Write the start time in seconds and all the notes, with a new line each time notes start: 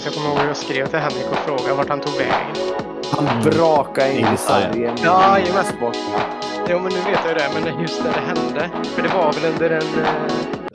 Already playing: A3 C#4 E4 F#4 G#4 B4
0.13 open hi-hat
0.26 F#2 C#5
0.37 kick, clap, closed hi-hat
0.61 E1, open hi-hat
0.75 closed hi-hat
0.86 kick, closed hi-hat
0.99 clap
1.10 C#2, open hi-hat
1.23 F#2
1.34 kick, clap, closed hi-hat
1.47 closed hi-hat
1.58 A1, open hi-hat
1.82 F#1, kick, closed hi-hat
2.07 open hi-hat
2.20 F#2
2.31 kick, clap, closed hi-hat
2.55 E1, open hi-hat
2.68 closed hi-hat
2.79 kick, closed hi-hat
3.03 F#1, open hi-hat
3.28 kick, clap, closed hi-hat
3.41 closed hi-hat
3.52 open hi-hat
3.65 open hi-hat
3.76 G#1 G#3 B3 D#4 F#4 G#4, kick, closed hi-hat
3.94 D#5
4.00 open hi-hat
4.13 G#2
4.24 B5, kick, clap, closed hi-hat
4.35 G#5
4.49 F#1, open hi-hat
4.62 closed hi-hat
4.73 kick, closed hi-hat
4.86 clap
4.97 D#2, open hi-hat
5.10 G#2
5.21 kick, clap, closed hi-hat
5.34 closed hi-hat
5.45 B1, open hi-hat
5.70 G#1, kick, closed hi-hat
5.94 open hi-hat
6.07 G#2
6.18 kick, clap, closed hi-hat
6.31 closed hi-hat
6.42 F#1, open hi-hat
6.55 closed hi-hat
6.66 kick, closed hi-hat
6.91 D#1, open hi-hat
7.04 clap
7.15 kick, clap, closed hi-hat
7.28 closed hi-hat
7.39 B1, open hi-hat
7.52 G#2, open hi-hat
7.63 F#1 E3 A3 B3 C#4 E4 F#4 G#4, kick, closed hi-hat
7.82 C#5
7.87 open hi-hat
8.01 F#2 E3 A3 B3 G#4
8.11 kick, clap, closed hi-hat
8.36 E1 E3 A3 B3 F#4, open hi-hat
8.49 closed hi-hat
8.60 kick, closed hi-hat
8.73 E3 A3 B3 G#4, clap
8.84 C#2, open hi-hat
8.97 F#2 E3 A3 B3 G#4
9.08 kick, clap, closed hi-hat
9.21 E3 A3 B3 G#4, closed hi-hat
9.32 A1, open hi-hat
9.57 F#1 E3 A3 B3 G#4, kick, closed hi-hat
9.81 open hi-hat
9.94 F#2 E3 A3 B3 G#4
10.05 kick, clap, closed hi-hat
10.29 E1 E3 A3 B3 F#4, open hi-hat
10.43 closed hi-hat
10.53 kick, closed hi-hat